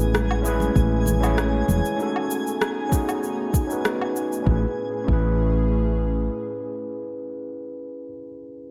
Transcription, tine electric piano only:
0.00 0.40 C#4 medium
0.00 0.41 E4 medium
0.00 0.42 G#4 medium
0.00 0.43 B4 medium
0.42 1.18 C#4 medium
0.42 1.19 E4 medium
0.42 1.20 G#4 medium
0.48 1.21 B4 medium
1.20 1.94 C#4 medium
1.20 1.95 E4 medium
1.20 1.96 G#4 medium
1.26 1.97 C#5 loud
1.96 2.87 C#4 medium
1.96 2.88 D#4 medium
1.96 2.89 F#4 medium
2.02 2.90 A4 medium
2.89 3.66 C#4 medium
2.89 3.67 D#4 medium
2.89 3.67 F#4 medium
2.95 3.68 G#4 medium
3.67 4.41 C#4 medium
3.67 4.43 D#4 medium
3.67 4.43 F#4 medium
3.73 4.44 B4 medium
4.42 4.62 C#4 medium
4.42 4.64 E4 medium
4.48 4.65 G#4 medium
4.48 4.67 B4 medium
5.04 8.07 C#4 medium
5.04 8.10 E4 medium
5.10 8.13 G#4 medium
5.10 8.16 B4 medium

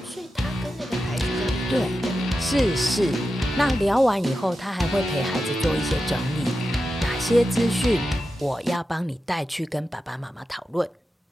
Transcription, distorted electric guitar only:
0.38 0.61 B2 medium
0.38 0.61 F#3 medium
0.93 1.16 B2 medium
0.93 1.16 F#3 medium
1.21 1.48 B2 medium
1.21 1.49 F#3 medium
1.21 1.49 B3 medium
1.49 1.75 B2 medium
1.49 1.75 F#3 medium
1.49 1.77 B3 medium
1.76 1.99 B2 medium
1.76 1.99 F#3 medium
2.03 2.26 B2 medium
2.03 2.27 F#3 medium
2.31 2.58 E3 loud
2.31 2.59 B3 loud
2.31 2.59 E4 loud
2.59 2.86 B2 medium
2.59 2.86 F#3 loud
2.59 2.87 B3 medium
2.87 3.10 B2 medium
2.87 3.10 F#3 medium
3.15 3.37 B2 medium
3.15 3.38 F#3 medium
3.42 3.69 D3 medium
3.42 3.70 A3 medium
3.42 3.70 D4 loud
4.81 5.35 F#3 medium
4.81 5.35 C#4 medium
4.81 5.36 F#4 loud
5.35 5.62 A3 medium
5.35 5.62 E4 medium
5.35 5.63 A4 medium
5.62 5.90 D3 medium
5.62 5.90 A3 medium
5.62 5.90 D4 medium
5.91 6.17 B2 medium
5.91 6.17 F#3 medium
5.91 6.18 B3 loud
6.18 6.41 B2 medium
6.18 6.41 F#3 medium
6.45 6.68 B2 medium
6.45 6.68 F#3 medium
6.73 7.00 E3 medium
6.73 7.00 B3 loud
6.73 7.00 E4 loud
7.01 7.27 B2 medium
7.01 7.27 F#3 loud
7.01 7.28 B3 loud
7.28 7.51 B2 medium
7.28 7.51 F#3 medium
7.56 7.78 B2 medium
7.56 7.79 F#3 medium
7.83 8.10 D3 medium
7.83 8.11 A3 medium
7.83 8.11 D4 loud

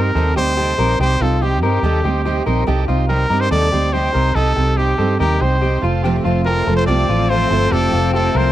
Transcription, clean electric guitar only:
0.00 0.15 A#4 medium
0.15 0.36 A4 medium
0.36 0.56 G4 medium
0.57 0.78 G4 medium
0.79 1.00 A#4 medium
1.00 1.21 G4 loud
1.21 1.42 F4 medium
1.42 1.62 G4 medium
1.63 1.84 A#4 medium
1.84 2.04 A4 medium
2.05 2.24 G4 medium
2.26 2.46 G4 medium
2.46 2.67 A#4 medium
2.67 2.88 G4 loud
2.88 3.09 F4 medium
3.09 3.29 G4 medium
3.30 3.50 A#4 medium
3.51 3.72 A4 medium
3.72 3.92 G4 medium
3.93 4.14 G4 medium
4.14 4.35 A#4 medium
4.36 4.56 A4 loud
4.56 4.76 G4 medium
4.77 4.98 G4 medium
4.99 5.20 A4 medium
5.20 5.41 A#4 medium
5.41 5.61 G4 medium
5.62 5.83 G4 medium
5.84 6.03 F4 medium
6.04 6.25 G4 loud
6.25 6.46 F4 medium
6.46 6.67 G4 medium
6.67 6.88 A4 medium
6.88 7.09 G4 medium
7.09 7.29 F4 medium
7.30 7.50 F4 medium
7.50 7.71 A4 medium
7.72 7.93 G4 loud
7.92 8.14 F4 medium
8.13 8.34 G4 medium
8.35 8.51 A#4 medium

